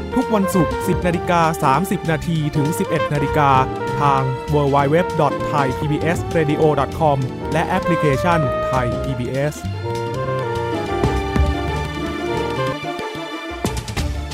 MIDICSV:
0, 0, Header, 1, 7, 480
1, 0, Start_track
1, 0, Key_signature, -3, "major"
1, 0, Tempo, 303951
1, 1778, Time_signature, 4, 2, 24, 8
1, 20099, End_track
2, 0, Start_track
2, 0, Title_t, "Trumpet"
2, 0, Program_c, 0, 56
2, 183, Note_on_c, 0, 70, 78
2, 615, Note_off_c, 0, 70, 0
2, 666, Note_on_c, 0, 72, 87
2, 820, Note_off_c, 0, 72, 0
2, 840, Note_on_c, 0, 72, 88
2, 1106, Note_off_c, 0, 72, 0
2, 1137, Note_on_c, 0, 70, 78
2, 1574, Note_off_c, 0, 70, 0
2, 1636, Note_on_c, 0, 68, 72
2, 1787, Note_off_c, 0, 68, 0
2, 1804, Note_on_c, 0, 67, 77
2, 2069, Note_off_c, 0, 67, 0
2, 2111, Note_on_c, 0, 67, 69
2, 3475, Note_off_c, 0, 67, 0
2, 4029, Note_on_c, 0, 70, 82
2, 4527, Note_on_c, 0, 72, 83
2, 4551, Note_off_c, 0, 70, 0
2, 4689, Note_off_c, 0, 72, 0
2, 4718, Note_on_c, 0, 72, 91
2, 4841, Note_off_c, 0, 72, 0
2, 5004, Note_on_c, 0, 70, 91
2, 5501, Note_on_c, 0, 68, 78
2, 5524, Note_off_c, 0, 70, 0
2, 5705, Note_on_c, 0, 67, 80
2, 5728, Note_off_c, 0, 68, 0
2, 5965, Note_off_c, 0, 67, 0
2, 6000, Note_on_c, 0, 70, 83
2, 7342, Note_off_c, 0, 70, 0
2, 7869, Note_on_c, 0, 70, 81
2, 8306, Note_off_c, 0, 70, 0
2, 8370, Note_on_c, 0, 72, 86
2, 8505, Note_off_c, 0, 72, 0
2, 8514, Note_on_c, 0, 72, 89
2, 8790, Note_off_c, 0, 72, 0
2, 8811, Note_on_c, 0, 70, 80
2, 9256, Note_on_c, 0, 68, 73
2, 9280, Note_off_c, 0, 70, 0
2, 9435, Note_on_c, 0, 67, 80
2, 9458, Note_off_c, 0, 68, 0
2, 9735, Note_off_c, 0, 67, 0
2, 9745, Note_on_c, 0, 67, 76
2, 11132, Note_off_c, 0, 67, 0
2, 11718, Note_on_c, 0, 70, 72
2, 12149, Note_off_c, 0, 70, 0
2, 12203, Note_on_c, 0, 72, 75
2, 12355, Note_off_c, 0, 72, 0
2, 12388, Note_on_c, 0, 72, 90
2, 12857, Note_on_c, 0, 74, 85
2, 12881, Note_off_c, 0, 72, 0
2, 13139, Note_off_c, 0, 74, 0
2, 13159, Note_on_c, 0, 75, 90
2, 14698, Note_off_c, 0, 75, 0
2, 15550, Note_on_c, 0, 70, 82
2, 16032, Note_on_c, 0, 72, 82
2, 16056, Note_off_c, 0, 70, 0
2, 16197, Note_off_c, 0, 72, 0
2, 16205, Note_on_c, 0, 72, 91
2, 16478, Note_on_c, 0, 70, 84
2, 16501, Note_off_c, 0, 72, 0
2, 16974, Note_on_c, 0, 68, 71
2, 16997, Note_off_c, 0, 70, 0
2, 17147, Note_off_c, 0, 68, 0
2, 17174, Note_on_c, 0, 67, 75
2, 17433, Note_off_c, 0, 67, 0
2, 17482, Note_on_c, 0, 67, 69
2, 18831, Note_off_c, 0, 67, 0
2, 19385, Note_on_c, 0, 70, 75
2, 19813, Note_off_c, 0, 70, 0
2, 19863, Note_on_c, 0, 72, 79
2, 20099, Note_off_c, 0, 72, 0
2, 20099, End_track
3, 0, Start_track
3, 0, Title_t, "Grand piano"
3, 0, Program_c, 1, 0
3, 1302, Note_on_c, 1, 53, 54
3, 1317, Note_on_c, 1, 63, 48
3, 1318, Note_on_c, 1, 58, 50
3, 1320, Note_on_c, 1, 67, 58
3, 1568, Note_off_c, 1, 53, 0
3, 1575, Note_off_c, 1, 63, 0
3, 1576, Note_off_c, 1, 58, 0
3, 1577, Note_off_c, 1, 67, 0
3, 2574, Note_on_c, 1, 60, 49
3, 2577, Note_on_c, 1, 55, 52
3, 2580, Note_on_c, 1, 65, 48
3, 2587, Note_on_c, 1, 68, 59
3, 2731, Note_off_c, 1, 60, 0
3, 2733, Note_off_c, 1, 55, 0
3, 2734, Note_off_c, 1, 65, 0
3, 2738, Note_off_c, 1, 68, 0
3, 4016, Note_on_c, 1, 53, 59
3, 4022, Note_on_c, 1, 58, 55
3, 4023, Note_on_c, 1, 63, 55
3, 4036, Note_on_c, 1, 67, 64
3, 4175, Note_off_c, 1, 53, 0
3, 4177, Note_off_c, 1, 58, 0
3, 4178, Note_off_c, 1, 63, 0
3, 4185, Note_off_c, 1, 67, 0
3, 5635, Note_on_c, 1, 56, 57
3, 5640, Note_on_c, 1, 62, 53
3, 5644, Note_on_c, 1, 67, 53
3, 5645, Note_on_c, 1, 70, 66
3, 6351, Note_off_c, 1, 56, 0
3, 6354, Note_off_c, 1, 62, 0
3, 6355, Note_off_c, 1, 67, 0
3, 6356, Note_off_c, 1, 70, 0
3, 7551, Note_on_c, 1, 53, 54
3, 7563, Note_on_c, 1, 63, 47
3, 7565, Note_on_c, 1, 58, 46
3, 7570, Note_on_c, 1, 67, 56
3, 7819, Note_off_c, 1, 53, 0
3, 7825, Note_off_c, 1, 63, 0
3, 7826, Note_off_c, 1, 58, 0
3, 7829, Note_off_c, 1, 67, 0
3, 8343, Note_on_c, 1, 51, 57
3, 8347, Note_on_c, 1, 62, 53
3, 8350, Note_on_c, 1, 56, 51
3, 8358, Note_on_c, 1, 65, 65
3, 8962, Note_off_c, 1, 51, 0
3, 8964, Note_off_c, 1, 62, 0
3, 8966, Note_off_c, 1, 56, 0
3, 8970, Note_off_c, 1, 65, 0
3, 9494, Note_on_c, 1, 51, 47
3, 9499, Note_on_c, 1, 62, 47
3, 9500, Note_on_c, 1, 56, 46
3, 9510, Note_on_c, 1, 65, 56
3, 9750, Note_off_c, 1, 51, 0
3, 9753, Note_off_c, 1, 56, 0
3, 9753, Note_off_c, 1, 62, 0
3, 9758, Note_off_c, 1, 65, 0
3, 10246, Note_on_c, 1, 53, 57
3, 10252, Note_on_c, 1, 58, 51
3, 10252, Note_on_c, 1, 63, 51
3, 10256, Note_on_c, 1, 65, 62
3, 10873, Note_off_c, 1, 53, 0
3, 10876, Note_off_c, 1, 58, 0
3, 10876, Note_off_c, 1, 63, 0
3, 10878, Note_off_c, 1, 65, 0
3, 11405, Note_on_c, 1, 52, 52
3, 11414, Note_on_c, 1, 57, 49
3, 11414, Note_on_c, 1, 62, 50
3, 11427, Note_on_c, 1, 66, 57
3, 11664, Note_off_c, 1, 52, 0
3, 11669, Note_off_c, 1, 57, 0
3, 11669, Note_off_c, 1, 62, 0
3, 11676, Note_off_c, 1, 66, 0
3, 11695, Note_on_c, 1, 53, 53
3, 11699, Note_on_c, 1, 58, 51
3, 11700, Note_on_c, 1, 63, 48
3, 11711, Note_on_c, 1, 67, 61
3, 12111, Note_off_c, 1, 53, 0
3, 12113, Note_off_c, 1, 58, 0
3, 12113, Note_off_c, 1, 63, 0
3, 12118, Note_off_c, 1, 67, 0
3, 13308, Note_on_c, 1, 53, 54
3, 13315, Note_on_c, 1, 58, 50
3, 13318, Note_on_c, 1, 63, 47
3, 13328, Note_on_c, 1, 67, 58
3, 13574, Note_off_c, 1, 53, 0
3, 13578, Note_off_c, 1, 58, 0
3, 13579, Note_off_c, 1, 63, 0
3, 13584, Note_off_c, 1, 67, 0
3, 14072, Note_on_c, 1, 55, 52
3, 14081, Note_on_c, 1, 60, 49
3, 14082, Note_on_c, 1, 65, 46
3, 14091, Note_on_c, 1, 68, 57
3, 14241, Note_off_c, 1, 55, 0
3, 14246, Note_off_c, 1, 60, 0
3, 14246, Note_off_c, 1, 65, 0
3, 14251, Note_off_c, 1, 68, 0
3, 16956, Note_on_c, 1, 51, 57
3, 16956, Note_on_c, 1, 56, 54
3, 16958, Note_on_c, 1, 62, 52
3, 16968, Note_on_c, 1, 65, 64
3, 17580, Note_off_c, 1, 51, 0
3, 17580, Note_off_c, 1, 56, 0
3, 17581, Note_off_c, 1, 62, 0
3, 17586, Note_off_c, 1, 65, 0
3, 18887, Note_on_c, 1, 51, 58
3, 18890, Note_on_c, 1, 56, 54
3, 18896, Note_on_c, 1, 65, 65
3, 18897, Note_on_c, 1, 62, 56
3, 19503, Note_off_c, 1, 51, 0
3, 19505, Note_off_c, 1, 56, 0
3, 19508, Note_off_c, 1, 62, 0
3, 19508, Note_off_c, 1, 65, 0
3, 19545, Note_on_c, 1, 58, 48
3, 19546, Note_on_c, 1, 53, 55
3, 19547, Note_on_c, 1, 63, 51
3, 19563, Note_on_c, 1, 67, 57
3, 19804, Note_off_c, 1, 58, 0
3, 19805, Note_off_c, 1, 53, 0
3, 19806, Note_off_c, 1, 63, 0
3, 19814, Note_off_c, 1, 67, 0
3, 20099, End_track
4, 0, Start_track
4, 0, Title_t, "Bass clarinet"
4, 0, Program_c, 2, 71
4, 15513, Note_on_c, 2, 46, 74
4, 15989, Note_on_c, 2, 48, 73
4, 16013, Note_off_c, 2, 46, 0
4, 16176, Note_off_c, 2, 48, 0
4, 16187, Note_on_c, 2, 48, 75
4, 16473, Note_on_c, 2, 46, 72
4, 16497, Note_off_c, 2, 48, 0
4, 16958, Note_on_c, 2, 44, 67
4, 16981, Note_off_c, 2, 46, 0
4, 17134, Note_off_c, 2, 44, 0
4, 17143, Note_on_c, 2, 43, 69
4, 17416, Note_off_c, 2, 43, 0
4, 17450, Note_on_c, 2, 43, 61
4, 18815, Note_off_c, 2, 43, 0
4, 19343, Note_on_c, 2, 46, 60
4, 19791, Note_off_c, 2, 46, 0
4, 19833, Note_on_c, 2, 48, 71
4, 20099, Note_off_c, 2, 48, 0
4, 20099, End_track
5, 0, Start_track
5, 0, Title_t, "Upright bass"
5, 0, Program_c, 3, 32
5, 0, Note_on_c, 3, 39, 74
5, 321, Note_off_c, 3, 39, 0
5, 332, Note_on_c, 3, 41, 79
5, 794, Note_off_c, 3, 41, 0
5, 803, Note_on_c, 3, 46, 65
5, 983, Note_off_c, 3, 46, 0
5, 983, Note_on_c, 3, 43, 50
5, 1126, Note_off_c, 3, 43, 0
5, 1135, Note_on_c, 3, 39, 56
5, 1263, Note_off_c, 3, 39, 0
5, 1273, Note_on_c, 3, 44, 76
5, 1751, Note_off_c, 3, 44, 0
5, 1763, Note_on_c, 3, 43, 75
5, 2234, Note_off_c, 3, 43, 0
5, 2243, Note_on_c, 3, 39, 82
5, 2713, Note_off_c, 3, 39, 0
5, 2723, Note_on_c, 3, 38, 69
5, 3199, Note_off_c, 3, 38, 0
5, 3222, Note_on_c, 3, 36, 79
5, 3689, Note_off_c, 3, 36, 0
5, 3699, Note_on_c, 3, 34, 72
5, 4169, Note_off_c, 3, 34, 0
5, 4188, Note_on_c, 3, 32, 80
5, 4654, Note_off_c, 3, 32, 0
5, 4666, Note_on_c, 3, 31, 72
5, 5134, Note_off_c, 3, 31, 0
5, 5142, Note_on_c, 3, 32, 77
5, 5612, Note_off_c, 3, 32, 0
5, 5621, Note_on_c, 3, 34, 76
5, 6091, Note_off_c, 3, 34, 0
5, 6100, Note_on_c, 3, 36, 77
5, 6571, Note_off_c, 3, 36, 0
5, 6586, Note_on_c, 3, 38, 73
5, 7055, Note_off_c, 3, 38, 0
5, 7062, Note_on_c, 3, 39, 74
5, 7533, Note_off_c, 3, 39, 0
5, 7550, Note_on_c, 3, 43, 72
5, 8017, Note_off_c, 3, 43, 0
5, 8024, Note_on_c, 3, 44, 72
5, 8494, Note_off_c, 3, 44, 0
5, 8506, Note_on_c, 3, 46, 73
5, 8965, Note_off_c, 3, 46, 0
5, 8975, Note_on_c, 3, 41, 77
5, 9449, Note_off_c, 3, 41, 0
5, 9467, Note_on_c, 3, 43, 74
5, 9925, Note_off_c, 3, 43, 0
5, 9935, Note_on_c, 3, 39, 76
5, 10399, Note_off_c, 3, 39, 0
5, 10409, Note_on_c, 3, 38, 76
5, 10695, Note_off_c, 3, 38, 0
5, 10890, Note_on_c, 3, 36, 74
5, 11361, Note_off_c, 3, 36, 0
5, 11370, Note_on_c, 3, 34, 75
5, 11845, Note_off_c, 3, 34, 0
5, 11860, Note_on_c, 3, 29, 78
5, 12329, Note_off_c, 3, 29, 0
5, 12340, Note_on_c, 3, 31, 73
5, 12809, Note_off_c, 3, 31, 0
5, 12818, Note_on_c, 3, 32, 76
5, 13284, Note_off_c, 3, 32, 0
5, 13293, Note_on_c, 3, 34, 72
5, 13764, Note_off_c, 3, 34, 0
5, 13781, Note_on_c, 3, 36, 76
5, 14248, Note_off_c, 3, 36, 0
5, 14262, Note_on_c, 3, 38, 69
5, 14728, Note_off_c, 3, 38, 0
5, 14746, Note_on_c, 3, 39, 80
5, 15209, Note_off_c, 3, 39, 0
5, 15217, Note_on_c, 3, 43, 74
5, 15684, Note_off_c, 3, 43, 0
5, 15703, Note_on_c, 3, 44, 75
5, 16167, Note_off_c, 3, 44, 0
5, 16174, Note_on_c, 3, 43, 74
5, 16642, Note_off_c, 3, 43, 0
5, 16649, Note_on_c, 3, 41, 80
5, 17102, Note_off_c, 3, 41, 0
5, 17111, Note_on_c, 3, 39, 72
5, 17583, Note_off_c, 3, 39, 0
5, 17593, Note_on_c, 3, 38, 77
5, 17879, Note_off_c, 3, 38, 0
5, 18083, Note_on_c, 3, 34, 72
5, 18553, Note_off_c, 3, 34, 0
5, 18567, Note_on_c, 3, 41, 79
5, 19034, Note_off_c, 3, 41, 0
5, 19043, Note_on_c, 3, 39, 76
5, 19500, Note_off_c, 3, 39, 0
5, 19509, Note_on_c, 3, 38, 77
5, 19984, Note_off_c, 3, 38, 0
5, 19997, Note_on_c, 3, 31, 73
5, 20099, Note_off_c, 3, 31, 0
5, 20099, End_track
6, 0, Start_track
6, 0, Title_t, "Muted upright bass strokes"
6, 10714, Note_on_c, 9, 29, 34
6, 10872, Note_off_c, 9, 29, 0
6, 17905, Note_on_c, 9, 29, 34
6, 18063, Note_off_c, 9, 29, 0
6, 20099, End_track
7, 0, Start_track
7, 0, Title_t, "Drums"
7, 159, Note_on_c, 9, 36, 38
7, 317, Note_off_c, 9, 36, 0
7, 336, Note_on_c, 9, 44, 56
7, 336, Note_on_c, 9, 51, 58
7, 494, Note_off_c, 9, 44, 0
7, 494, Note_off_c, 9, 51, 0
7, 823, Note_on_c, 9, 51, 52
7, 981, Note_off_c, 9, 51, 0
7, 1118, Note_on_c, 9, 51, 58
7, 1121, Note_on_c, 9, 38, 66
7, 1276, Note_off_c, 9, 51, 0
7, 1279, Note_off_c, 9, 38, 0
7, 1311, Note_on_c, 9, 44, 52
7, 1469, Note_off_c, 9, 44, 0
7, 1610, Note_on_c, 9, 51, 37
7, 1768, Note_off_c, 9, 51, 0
7, 1790, Note_on_c, 9, 51, 53
7, 1948, Note_off_c, 9, 51, 0
7, 2271, Note_on_c, 9, 44, 49
7, 2271, Note_on_c, 9, 51, 57
7, 2429, Note_off_c, 9, 44, 0
7, 2429, Note_off_c, 9, 51, 0
7, 2573, Note_on_c, 9, 51, 36
7, 2731, Note_off_c, 9, 51, 0
7, 2746, Note_on_c, 9, 51, 49
7, 2904, Note_off_c, 9, 51, 0
7, 3047, Note_on_c, 9, 36, 43
7, 3205, Note_off_c, 9, 36, 0
7, 3234, Note_on_c, 9, 44, 57
7, 3234, Note_on_c, 9, 51, 55
7, 3392, Note_off_c, 9, 44, 0
7, 3392, Note_off_c, 9, 51, 0
7, 3715, Note_on_c, 9, 51, 49
7, 3873, Note_off_c, 9, 51, 0
7, 4021, Note_on_c, 9, 38, 35
7, 4179, Note_off_c, 9, 38, 0
7, 4185, Note_on_c, 9, 44, 55
7, 4185, Note_on_c, 9, 51, 61
7, 4343, Note_off_c, 9, 44, 0
7, 4343, Note_off_c, 9, 51, 0
7, 4489, Note_on_c, 9, 51, 40
7, 4647, Note_off_c, 9, 51, 0
7, 4669, Note_on_c, 9, 51, 46
7, 4827, Note_off_c, 9, 51, 0
7, 4973, Note_on_c, 9, 36, 69
7, 4973, Note_on_c, 9, 51, 65
7, 5131, Note_off_c, 9, 36, 0
7, 5131, Note_off_c, 9, 51, 0
7, 5152, Note_on_c, 9, 44, 56
7, 5310, Note_off_c, 9, 44, 0
7, 5638, Note_on_c, 9, 51, 48
7, 5796, Note_off_c, 9, 51, 0
7, 5931, Note_on_c, 9, 51, 38
7, 6088, Note_off_c, 9, 51, 0
7, 6114, Note_on_c, 9, 44, 55
7, 6114, Note_on_c, 9, 51, 58
7, 6117, Note_on_c, 9, 38, 34
7, 6272, Note_off_c, 9, 44, 0
7, 6272, Note_off_c, 9, 51, 0
7, 6275, Note_off_c, 9, 38, 0
7, 6411, Note_on_c, 9, 51, 39
7, 6417, Note_on_c, 9, 36, 47
7, 6569, Note_off_c, 9, 51, 0
7, 6575, Note_off_c, 9, 36, 0
7, 6592, Note_on_c, 9, 51, 53
7, 6750, Note_off_c, 9, 51, 0
7, 6896, Note_on_c, 9, 36, 48
7, 7054, Note_off_c, 9, 36, 0
7, 7068, Note_on_c, 9, 44, 50
7, 7068, Note_on_c, 9, 51, 59
7, 7226, Note_off_c, 9, 44, 0
7, 7226, Note_off_c, 9, 51, 0
7, 7375, Note_on_c, 9, 51, 39
7, 7378, Note_on_c, 9, 38, 46
7, 7533, Note_off_c, 9, 51, 0
7, 7536, Note_off_c, 9, 38, 0
7, 7562, Note_on_c, 9, 51, 48
7, 7566, Note_on_c, 9, 38, 33
7, 7720, Note_off_c, 9, 51, 0
7, 7724, Note_off_c, 9, 38, 0
7, 7864, Note_on_c, 9, 36, 46
7, 8022, Note_off_c, 9, 36, 0
7, 8047, Note_on_c, 9, 44, 46
7, 8047, Note_on_c, 9, 51, 64
7, 8205, Note_off_c, 9, 44, 0
7, 8205, Note_off_c, 9, 51, 0
7, 8205, Note_on_c, 9, 38, 26
7, 8363, Note_off_c, 9, 38, 0
7, 8372, Note_on_c, 9, 38, 37
7, 8528, Note_on_c, 9, 51, 44
7, 8530, Note_off_c, 9, 38, 0
7, 8686, Note_off_c, 9, 51, 0
7, 8809, Note_on_c, 9, 51, 62
7, 8813, Note_on_c, 9, 38, 72
7, 8967, Note_off_c, 9, 51, 0
7, 8970, Note_off_c, 9, 38, 0
7, 9004, Note_on_c, 9, 44, 58
7, 9162, Note_off_c, 9, 44, 0
7, 9492, Note_on_c, 9, 51, 51
7, 9650, Note_off_c, 9, 51, 0
7, 9961, Note_on_c, 9, 44, 59
7, 9961, Note_on_c, 9, 51, 62
7, 10119, Note_off_c, 9, 44, 0
7, 10119, Note_off_c, 9, 51, 0
7, 10255, Note_on_c, 9, 51, 40
7, 10413, Note_off_c, 9, 51, 0
7, 10449, Note_on_c, 9, 51, 45
7, 10607, Note_off_c, 9, 51, 0
7, 10921, Note_on_c, 9, 44, 58
7, 10921, Note_on_c, 9, 51, 57
7, 11079, Note_off_c, 9, 44, 0
7, 11079, Note_off_c, 9, 51, 0
7, 11395, Note_on_c, 9, 51, 52
7, 11553, Note_off_c, 9, 51, 0
7, 11870, Note_on_c, 9, 44, 50
7, 11870, Note_on_c, 9, 51, 63
7, 12028, Note_off_c, 9, 44, 0
7, 12028, Note_off_c, 9, 51, 0
7, 12045, Note_on_c, 9, 38, 26
7, 12159, Note_on_c, 9, 51, 38
7, 12196, Note_off_c, 9, 38, 0
7, 12196, Note_on_c, 9, 38, 36
7, 12317, Note_off_c, 9, 51, 0
7, 12354, Note_off_c, 9, 38, 0
7, 12355, Note_on_c, 9, 51, 53
7, 12513, Note_off_c, 9, 51, 0
7, 12523, Note_on_c, 9, 38, 26
7, 12681, Note_off_c, 9, 38, 0
7, 12690, Note_on_c, 9, 38, 39
7, 12840, Note_on_c, 9, 44, 51
7, 12840, Note_on_c, 9, 51, 59
7, 12847, Note_off_c, 9, 38, 0
7, 12998, Note_off_c, 9, 44, 0
7, 12998, Note_off_c, 9, 51, 0
7, 13132, Note_on_c, 9, 51, 62
7, 13133, Note_on_c, 9, 36, 74
7, 13290, Note_off_c, 9, 51, 0
7, 13291, Note_off_c, 9, 36, 0
7, 13788, Note_on_c, 9, 44, 57
7, 13788, Note_on_c, 9, 51, 60
7, 13945, Note_off_c, 9, 44, 0
7, 13945, Note_off_c, 9, 51, 0
7, 14081, Note_on_c, 9, 51, 38
7, 14084, Note_on_c, 9, 38, 41
7, 14239, Note_off_c, 9, 51, 0
7, 14242, Note_off_c, 9, 38, 0
7, 14273, Note_on_c, 9, 51, 48
7, 14431, Note_off_c, 9, 51, 0
7, 14754, Note_on_c, 9, 44, 61
7, 14754, Note_on_c, 9, 51, 57
7, 14912, Note_off_c, 9, 44, 0
7, 14912, Note_off_c, 9, 51, 0
7, 14931, Note_on_c, 9, 38, 27
7, 15068, Note_on_c, 9, 51, 39
7, 15087, Note_off_c, 9, 38, 0
7, 15087, Note_on_c, 9, 38, 38
7, 15226, Note_off_c, 9, 51, 0
7, 15237, Note_on_c, 9, 51, 47
7, 15245, Note_off_c, 9, 38, 0
7, 15395, Note_off_c, 9, 51, 0
7, 15711, Note_on_c, 9, 44, 55
7, 15711, Note_on_c, 9, 51, 60
7, 15869, Note_off_c, 9, 44, 0
7, 15869, Note_off_c, 9, 51, 0
7, 16009, Note_on_c, 9, 36, 51
7, 16014, Note_on_c, 9, 51, 59
7, 16167, Note_off_c, 9, 36, 0
7, 16172, Note_off_c, 9, 51, 0
7, 16667, Note_on_c, 9, 44, 43
7, 16667, Note_on_c, 9, 51, 57
7, 16825, Note_off_c, 9, 44, 0
7, 16825, Note_off_c, 9, 51, 0
7, 16965, Note_on_c, 9, 51, 39
7, 16968, Note_on_c, 9, 38, 37
7, 17123, Note_off_c, 9, 51, 0
7, 17126, Note_off_c, 9, 38, 0
7, 17150, Note_on_c, 9, 51, 48
7, 17308, Note_off_c, 9, 51, 0
7, 17427, Note_on_c, 9, 51, 58
7, 17430, Note_on_c, 9, 38, 71
7, 17585, Note_off_c, 9, 51, 0
7, 17588, Note_off_c, 9, 38, 0
7, 17616, Note_on_c, 9, 44, 60
7, 17774, Note_off_c, 9, 44, 0
7, 18099, Note_on_c, 9, 51, 53
7, 18257, Note_off_c, 9, 51, 0
7, 18572, Note_on_c, 9, 44, 51
7, 18572, Note_on_c, 9, 51, 54
7, 18575, Note_on_c, 9, 38, 34
7, 18730, Note_off_c, 9, 44, 0
7, 18730, Note_off_c, 9, 51, 0
7, 18733, Note_off_c, 9, 38, 0
7, 18862, Note_on_c, 9, 51, 39
7, 18872, Note_on_c, 9, 36, 48
7, 19020, Note_off_c, 9, 51, 0
7, 19030, Note_off_c, 9, 36, 0
7, 19045, Note_on_c, 9, 51, 52
7, 19203, Note_off_c, 9, 51, 0
7, 19360, Note_on_c, 9, 51, 41
7, 19518, Note_off_c, 9, 51, 0
7, 19534, Note_on_c, 9, 44, 53
7, 19534, Note_on_c, 9, 51, 58
7, 19692, Note_off_c, 9, 44, 0
7, 19692, Note_off_c, 9, 51, 0
7, 19834, Note_on_c, 9, 51, 38
7, 19837, Note_on_c, 9, 38, 39
7, 19992, Note_off_c, 9, 51, 0
7, 19995, Note_off_c, 9, 38, 0
7, 20001, Note_on_c, 9, 51, 50
7, 20099, Note_off_c, 9, 51, 0
7, 20099, End_track
0, 0, End_of_file